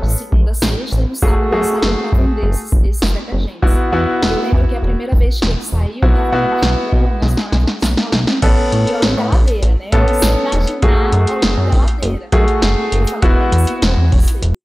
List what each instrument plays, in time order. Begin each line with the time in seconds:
Already playing: grand piano B3 C#4 A4
0.02 analog synth bass A1
0.32 analog synth bass A1, kick
0.62 analog synth bass A1, snare
0.92 analog synth bass A1
1.22 analog synth bass F#1, grand piano A3 F#4 G#4, kick
1.52 analog synth bass F#2, grand piano A3 F#4 G#4
1.82 analog synth bass F#1, snare
2.12 analog synth bass F#2, kick
2.42 analog synth bass F#1
2.72 analog synth bass F#1, kick
3.02 analog synth bass F#1, snare
3.32 analog synth bass F#1
3.62 analog synth bass E1, grand piano B3 E4 F#4, kick
3.92 analog synth bass E2, grand piano B3 E4 F#4
4.22 analog synth bass E1, snare
4.52 analog synth bass E2, kick
4.82 analog synth bass E1
5.12 analog synth bass E1, kick
5.42 analog synth bass E1, snare
5.72 analog synth bass E1
6.02 analog synth bass B1, grand piano B3 E4 F#4, kick
6.32 analog synth bass B2, grand piano B3 E4 F#4
6.62 analog synth bass B1, snare
6.92 analog synth bass B2, kick
7.22 analog synth bass B1, snare
7.37 snare
7.52 analog synth bass B1, snare
7.67 snare
7.82 analog synth bass B1, snare
7.97 snare
8.12 analog synth bass B1, snare
8.27 snare
8.42 analog synth bass A1, grand piano B3 C#4 A4, kick, closed hi-hat, crash
8.72 analog synth bass A2, closed hi-hat
8.87 closed hi-hat
9.02 analog synth bass A1, snare, closed hi-hat
9.17 analog synth bass A2
9.32 analog synth bass A1, kick, open hi-hat
9.48 closed hi-hat
9.62 analog synth bass A1, closed hi-hat
9.92 analog synth bass A2, grand piano B3 C#4 A4, kick, closed hi-hat
10.08 closed hi-hat
10.22 analog synth bass A1, snare, closed hi-hat
10.52 analog synth bass E1, closed hi-hat
10.67 closed hi-hat
10.82 analog synth bass F#1, grand piano A3 F#4 G#4, kick, closed hi-hat
11.12 analog synth bass F#2, closed hi-hat
11.27 closed hi-hat
11.42 analog synth bass F#1, snare, closed hi-hat
11.57 analog synth bass F#2
11.72 analog synth bass F#1, kick, open hi-hat
11.88 closed hi-hat
12.02 analog synth bass F#1, closed hi-hat
12.32 analog synth bass F#2, grand piano A3 F#4 G#4, kick, closed hi-hat
12.48 closed hi-hat
12.62 analog synth bass F#1, snare, closed hi-hat
12.92 analog synth bass F#1, closed hi-hat
13.07 closed hi-hat
13.22 analog synth bass E1, grand piano B3 E4 F#4, kick, closed hi-hat
13.52 analog synth bass E2, closed hi-hat
13.67 closed hi-hat
13.82 analog synth bass E1, snare, closed hi-hat
13.97 analog synth bass E2
14.12 analog synth bass E1, kick, open hi-hat
14.28 closed hi-hat
14.42 analog synth bass E1, closed hi-hat